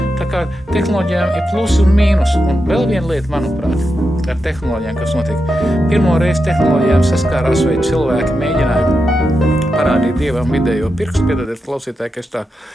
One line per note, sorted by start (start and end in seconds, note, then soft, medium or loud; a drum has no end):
0.00 0.53 C2 medium
0.00 0.53 C5 loud
0.57 muted upright bass stroke soft
0.68 1.64 F2 medium
0.68 0.88 G3 soft
0.68 0.88 G#3 soft
0.68 0.88 A#3 soft
0.68 0.89 D#4 soft
0.68 0.99 A#4 medium
1.00 1.23 D5 medium
1.21 1.33 D#5 medium
1.33 1.56 F5 medium
1.54 1.97 C#5 medium
1.68 2.62 C#2 medium
1.68 1.86 F3 soft
1.68 1.87 G#3 soft
1.68 1.87 B3 soft
1.68 1.87 D#4 medium
2.00 2.20 D#5 medium
2.21 2.52 F5 medium
2.33 2.52 F3 soft
2.33 2.52 G#3 soft
2.33 2.52 B3 soft
2.33 2.53 D#4 medium
2.66 3.48 C2 medium
2.66 2.85 D#3 medium
2.66 2.85 G3 medium
2.66 2.85 A#3 medium
2.66 2.85 D4 medium
3.32 3.51 D#3 soft
3.32 3.51 G3 soft
3.32 3.51 A#3 soft
3.32 3.51 D4 medium
3.52 muted upright bass stroke soft
3.64 4.37 C#2 medium
3.64 3.96 D#3 medium
3.64 3.96 F3 soft
3.64 3.96 G#3 soft
3.64 3.96 B3 medium
3.97 4.16 D#3 medium
3.97 4.16 F3 soft
3.97 4.16 G#3 soft
3.97 4.17 B3 medium
4.40 4.51 D#2 medium
4.51 4.62 C#2 medium
4.62 5.57 D#2 medium
4.62 4.93 A#4 medium
4.96 5.30 D5 medium
5.29 5.48 A#4 medium
5.49 6.26 D#5 medium
5.60 6.55 D#2 medium
5.60 5.92 D3 medium
5.60 5.92 F3 soft
5.60 5.92 G3 soft
5.60 5.93 A#3 medium
5.93 6.12 D3 medium
5.93 6.12 F3 soft
5.93 6.12 G3 medium
5.93 6.13 A#3 medium
6.28 6.46 D#5 medium
6.48 6.60 F5 medium
6.58 6.90 G#2 medium
6.58 7.08 D#3 medium
6.58 7.08 G3 medium
6.58 7.08 A#3 medium
6.58 7.08 C4 medium
6.58 6.81 G4 medium
6.58 6.81 C5 medium
6.58 6.79 D#5 medium
6.81 7.22 G4 medium
6.81 7.11 C5 medium
6.81 7.11 D#5 medium
6.91 7.23 F2 medium
7.12 7.23 C5 medium
7.23 7.55 D#2 medium
7.23 7.44 D#5 medium
7.45 7.77 E4 medium
7.45 7.77 G4 medium
7.45 7.78 C#5 medium
7.56 7.75 C#2 medium
7.56 7.75 E3 medium
7.56 7.75 G3 medium
7.56 7.75 B3 medium
7.56 7.75 C#4 medium
7.77 8.19 E4 medium
7.77 8.19 G4 medium
7.77 8.07 B4 medium
7.77 muted upright bass stroke soft
7.88 8.08 B1 medium
8.09 8.51 E3 medium
8.09 8.52 G3 medium
8.09 8.52 B3 medium
8.09 8.52 C#4 medium
8.09 muted upright bass stroke soft
8.21 8.53 A1 medium
8.21 8.27 D#5 medium
8.42 8.54 E5 loud
8.54 8.64 B1 medium
8.54 8.76 F#4 medium
8.54 8.76 A#4 medium
8.54 8.74 D#5 medium
8.64 8.75 A#1 medium
8.75 8.86 F#1 medium
8.75 9.18 F#4 medium
8.75 9.18 A#4 medium
8.75 9.09 D#5 loud
8.86 9.18 C#2 medium
8.86 9.05 F#3 medium
8.86 9.05 A#3 medium
8.86 9.05 C#4 medium
8.86 9.05 D#4 medium
9.08 9.20 F#5 loud
9.19 9.51 D#2 medium
9.19 9.38 F#3 medium
9.19 9.38 A#3 medium
9.19 9.38 C#4 medium
9.19 9.38 D#4 medium
9.19 9.25 A#4 medium
9.41 9.83 D#4 medium
9.41 9.73 F#4 medium
9.41 9.71 C5 loud
9.51 9.83 G#2 medium
9.73 10.15 F#4 medium
9.73 10.15 C5 medium
9.73 10.03 D#5 loud
9.84 10.16 F#2 medium
9.84 10.03 F#3 medium
9.84 10.03 A#3 medium
9.84 10.03 C4 medium
9.84 10.03 F4 medium
10.16 10.48 D#2 medium
10.49 10.81 C#2 medium
10.49 10.68 G#3 medium
10.49 10.68 C4 medium
10.49 10.68 D#4 medium
10.49 10.68 F4 medium
10.82 11.13 F2 medium
11.14 11.33 G2 medium
11.14 11.33 G#3 medium
11.14 11.33 C4 medium
11.14 11.33 D#4 medium
11.14 11.34 G#4 medium
11.35 muted upright bass stroke soft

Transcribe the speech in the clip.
Tā kā tehnoloģijām ir plusi un mīnus. Un vēl viena lieta, manuprāt, ar tehnoloģijām, kas notiek. Pirmo reizi tehnoloģijām saskārās vai cilvēki mēģināja parādīt dievam vidējo pirkstu. Piedodiet, klausītāji, ka es tā,